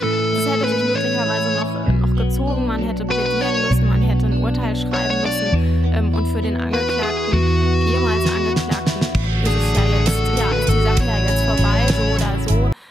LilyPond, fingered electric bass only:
\new Staff \with { instrumentName = "Fingered electric bass" } { \clef bass \time 6/8 \key d \lydian \tempo 4. = 66 r2. | b,,2. | b,,2. | e,2. |
e,2. | a,,4 a,,4. gis,,8 | a,,4 a,,4. gis,,8 | }